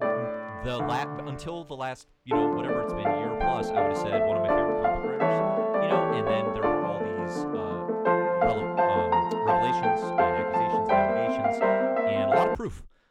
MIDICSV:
0, 0, Header, 1, 2, 480
1, 0, Start_track
1, 0, Key_signature, -1, "minor"
1, 0, Tempo, 764331
1, 1457, Time_signature, 4, 2, 24, 8
1, 1457, Tempo, 729040
1, 1937, Tempo, 719424
1, 4337, Tempo, 710900
1, 8323, End_track
2, 0, Start_track
2, 0, Title_t, "Grand piano"
2, 0, Program_c, 0, 0
2, 9, Note_on_c, 0, 74, 71
2, 16, Note_on_c, 0, 45, 54
2, 353, Note_off_c, 0, 45, 0
2, 498, Note_on_c, 0, 38, 56
2, 835, Note_off_c, 0, 38, 0
2, 975, Note_off_c, 0, 74, 0
2, 1451, Note_on_c, 0, 69, 74
2, 1457, Note_on_c, 0, 50, 52
2, 1459, Note_on_c, 0, 62, 51
2, 1459, Note_on_c, 0, 65, 53
2, 1574, Note_off_c, 0, 50, 0
2, 1582, Note_on_c, 0, 53, 37
2, 1670, Note_off_c, 0, 69, 0
2, 1682, Note_off_c, 0, 62, 0
2, 1682, Note_off_c, 0, 65, 0
2, 1698, Note_on_c, 0, 74, 64
2, 1704, Note_on_c, 0, 57, 41
2, 1706, Note_off_c, 0, 53, 0
2, 1823, Note_on_c, 0, 53, 36
2, 1827, Note_off_c, 0, 57, 0
2, 1913, Note_off_c, 0, 74, 0
2, 1936, Note_on_c, 0, 77, 68
2, 1942, Note_on_c, 0, 50, 42
2, 1943, Note_on_c, 0, 74, 48
2, 1944, Note_on_c, 0, 69, 52
2, 1946, Note_off_c, 0, 53, 0
2, 2057, Note_off_c, 0, 50, 0
2, 2061, Note_on_c, 0, 57, 41
2, 2165, Note_off_c, 0, 69, 0
2, 2165, Note_off_c, 0, 74, 0
2, 2174, Note_on_c, 0, 79, 70
2, 2177, Note_off_c, 0, 77, 0
2, 2181, Note_on_c, 0, 53, 42
2, 2186, Note_off_c, 0, 57, 0
2, 2301, Note_on_c, 0, 57, 40
2, 2306, Note_off_c, 0, 53, 0
2, 2392, Note_off_c, 0, 79, 0
2, 2414, Note_on_c, 0, 77, 69
2, 2422, Note_on_c, 0, 74, 51
2, 2423, Note_on_c, 0, 50, 42
2, 2424, Note_on_c, 0, 69, 53
2, 2426, Note_off_c, 0, 57, 0
2, 2537, Note_off_c, 0, 50, 0
2, 2540, Note_on_c, 0, 53, 40
2, 2632, Note_off_c, 0, 77, 0
2, 2644, Note_off_c, 0, 74, 0
2, 2645, Note_off_c, 0, 69, 0
2, 2654, Note_on_c, 0, 76, 68
2, 2661, Note_on_c, 0, 57, 38
2, 2665, Note_off_c, 0, 53, 0
2, 2783, Note_on_c, 0, 53, 38
2, 2786, Note_off_c, 0, 57, 0
2, 2895, Note_on_c, 0, 74, 75
2, 2896, Note_off_c, 0, 76, 0
2, 2902, Note_on_c, 0, 50, 49
2, 2904, Note_on_c, 0, 65, 54
2, 2904, Note_on_c, 0, 69, 53
2, 2907, Note_off_c, 0, 53, 0
2, 3017, Note_off_c, 0, 50, 0
2, 3023, Note_on_c, 0, 57, 35
2, 3124, Note_off_c, 0, 69, 0
2, 3125, Note_off_c, 0, 65, 0
2, 3133, Note_on_c, 0, 77, 73
2, 3137, Note_off_c, 0, 74, 0
2, 3141, Note_on_c, 0, 53, 38
2, 3147, Note_off_c, 0, 57, 0
2, 3261, Note_on_c, 0, 57, 42
2, 3266, Note_off_c, 0, 53, 0
2, 3372, Note_on_c, 0, 76, 82
2, 3375, Note_off_c, 0, 77, 0
2, 3379, Note_off_c, 0, 57, 0
2, 3379, Note_on_c, 0, 69, 57
2, 3379, Note_on_c, 0, 73, 61
2, 3380, Note_on_c, 0, 52, 55
2, 3495, Note_off_c, 0, 52, 0
2, 3498, Note_on_c, 0, 55, 40
2, 3617, Note_on_c, 0, 57, 44
2, 3623, Note_off_c, 0, 55, 0
2, 3706, Note_off_c, 0, 76, 0
2, 3711, Note_off_c, 0, 69, 0
2, 3711, Note_off_c, 0, 73, 0
2, 3732, Note_on_c, 0, 55, 39
2, 3733, Note_on_c, 0, 74, 67
2, 3742, Note_off_c, 0, 57, 0
2, 3842, Note_on_c, 0, 73, 69
2, 3849, Note_on_c, 0, 67, 57
2, 3850, Note_on_c, 0, 52, 49
2, 3851, Note_on_c, 0, 69, 53
2, 3854, Note_off_c, 0, 74, 0
2, 3860, Note_off_c, 0, 55, 0
2, 3969, Note_off_c, 0, 52, 0
2, 3969, Note_on_c, 0, 57, 40
2, 4073, Note_off_c, 0, 73, 0
2, 4076, Note_off_c, 0, 67, 0
2, 4077, Note_off_c, 0, 69, 0
2, 4083, Note_on_c, 0, 73, 69
2, 4091, Note_on_c, 0, 55, 46
2, 4099, Note_off_c, 0, 57, 0
2, 4213, Note_on_c, 0, 57, 42
2, 4220, Note_off_c, 0, 55, 0
2, 4323, Note_on_c, 0, 74, 75
2, 4330, Note_off_c, 0, 73, 0
2, 4331, Note_on_c, 0, 50, 52
2, 4332, Note_on_c, 0, 65, 57
2, 4332, Note_on_c, 0, 69, 57
2, 4335, Note_off_c, 0, 57, 0
2, 4450, Note_off_c, 0, 50, 0
2, 4452, Note_on_c, 0, 53, 41
2, 4575, Note_on_c, 0, 57, 40
2, 4580, Note_off_c, 0, 53, 0
2, 4695, Note_on_c, 0, 53, 41
2, 4701, Note_off_c, 0, 57, 0
2, 4814, Note_on_c, 0, 50, 50
2, 4821, Note_off_c, 0, 53, 0
2, 4931, Note_off_c, 0, 50, 0
2, 4934, Note_on_c, 0, 57, 37
2, 5050, Note_on_c, 0, 53, 43
2, 5061, Note_off_c, 0, 57, 0
2, 5172, Note_on_c, 0, 57, 42
2, 5180, Note_off_c, 0, 53, 0
2, 5268, Note_off_c, 0, 65, 0
2, 5268, Note_off_c, 0, 69, 0
2, 5286, Note_on_c, 0, 72, 75
2, 5291, Note_off_c, 0, 74, 0
2, 5293, Note_on_c, 0, 53, 58
2, 5293, Note_on_c, 0, 65, 58
2, 5293, Note_on_c, 0, 69, 57
2, 5295, Note_off_c, 0, 57, 0
2, 5406, Note_off_c, 0, 53, 0
2, 5416, Note_on_c, 0, 53, 44
2, 5520, Note_off_c, 0, 69, 0
2, 5521, Note_off_c, 0, 65, 0
2, 5530, Note_on_c, 0, 77, 80
2, 5534, Note_off_c, 0, 72, 0
2, 5536, Note_on_c, 0, 57, 47
2, 5544, Note_off_c, 0, 53, 0
2, 5661, Note_on_c, 0, 53, 45
2, 5665, Note_off_c, 0, 57, 0
2, 5769, Note_off_c, 0, 53, 0
2, 5769, Note_off_c, 0, 77, 0
2, 5773, Note_on_c, 0, 81, 76
2, 5779, Note_on_c, 0, 53, 47
2, 5779, Note_on_c, 0, 77, 59
2, 5780, Note_on_c, 0, 72, 63
2, 5896, Note_on_c, 0, 57, 47
2, 5897, Note_off_c, 0, 53, 0
2, 5919, Note_off_c, 0, 81, 0
2, 6003, Note_off_c, 0, 72, 0
2, 6003, Note_off_c, 0, 77, 0
2, 6009, Note_on_c, 0, 82, 82
2, 6015, Note_on_c, 0, 53, 44
2, 6024, Note_off_c, 0, 57, 0
2, 6135, Note_on_c, 0, 57, 41
2, 6144, Note_off_c, 0, 53, 0
2, 6247, Note_on_c, 0, 81, 81
2, 6254, Note_off_c, 0, 82, 0
2, 6254, Note_on_c, 0, 53, 48
2, 6254, Note_on_c, 0, 77, 56
2, 6256, Note_on_c, 0, 72, 59
2, 6263, Note_off_c, 0, 57, 0
2, 6364, Note_off_c, 0, 53, 0
2, 6374, Note_on_c, 0, 53, 46
2, 6479, Note_off_c, 0, 77, 0
2, 6480, Note_off_c, 0, 72, 0
2, 6486, Note_on_c, 0, 79, 78
2, 6493, Note_off_c, 0, 81, 0
2, 6495, Note_on_c, 0, 57, 46
2, 6502, Note_off_c, 0, 53, 0
2, 6614, Note_on_c, 0, 53, 44
2, 6622, Note_off_c, 0, 57, 0
2, 6721, Note_off_c, 0, 53, 0
2, 6723, Note_on_c, 0, 77, 82
2, 6730, Note_off_c, 0, 79, 0
2, 6731, Note_on_c, 0, 69, 66
2, 6731, Note_on_c, 0, 72, 70
2, 6732, Note_on_c, 0, 53, 51
2, 6849, Note_off_c, 0, 53, 0
2, 6854, Note_on_c, 0, 57, 41
2, 6955, Note_off_c, 0, 69, 0
2, 6955, Note_off_c, 0, 72, 0
2, 6964, Note_on_c, 0, 81, 76
2, 6967, Note_off_c, 0, 77, 0
2, 6969, Note_on_c, 0, 53, 43
2, 6980, Note_off_c, 0, 57, 0
2, 7091, Note_on_c, 0, 57, 45
2, 7097, Note_off_c, 0, 53, 0
2, 7203, Note_on_c, 0, 79, 84
2, 7209, Note_off_c, 0, 81, 0
2, 7211, Note_on_c, 0, 55, 62
2, 7211, Note_on_c, 0, 76, 69
2, 7212, Note_off_c, 0, 57, 0
2, 7212, Note_on_c, 0, 72, 68
2, 7329, Note_off_c, 0, 55, 0
2, 7332, Note_on_c, 0, 58, 43
2, 7453, Note_on_c, 0, 60, 52
2, 7460, Note_off_c, 0, 58, 0
2, 7543, Note_off_c, 0, 79, 0
2, 7548, Note_off_c, 0, 76, 0
2, 7549, Note_off_c, 0, 72, 0
2, 7571, Note_on_c, 0, 58, 45
2, 7575, Note_on_c, 0, 77, 77
2, 7581, Note_off_c, 0, 60, 0
2, 7687, Note_on_c, 0, 76, 74
2, 7694, Note_on_c, 0, 55, 52
2, 7694, Note_on_c, 0, 72, 65
2, 7695, Note_on_c, 0, 70, 65
2, 7696, Note_off_c, 0, 77, 0
2, 7700, Note_off_c, 0, 58, 0
2, 7812, Note_off_c, 0, 55, 0
2, 7814, Note_on_c, 0, 60, 47
2, 7834, Note_off_c, 0, 76, 0
2, 7919, Note_off_c, 0, 72, 0
2, 7920, Note_off_c, 0, 70, 0
2, 7927, Note_on_c, 0, 76, 81
2, 7936, Note_on_c, 0, 58, 47
2, 7942, Note_off_c, 0, 60, 0
2, 8057, Note_on_c, 0, 60, 45
2, 8063, Note_off_c, 0, 58, 0
2, 8148, Note_off_c, 0, 76, 0
2, 8165, Note_on_c, 0, 77, 84
2, 8174, Note_on_c, 0, 53, 58
2, 8174, Note_on_c, 0, 69, 66
2, 8175, Note_on_c, 0, 72, 63
2, 8178, Note_off_c, 0, 60, 0
2, 8292, Note_off_c, 0, 53, 0
2, 8297, Note_on_c, 0, 57, 48
2, 8323, Note_off_c, 0, 57, 0
2, 8323, Note_off_c, 0, 69, 0
2, 8323, Note_off_c, 0, 72, 0
2, 8323, Note_off_c, 0, 77, 0
2, 8323, End_track
0, 0, End_of_file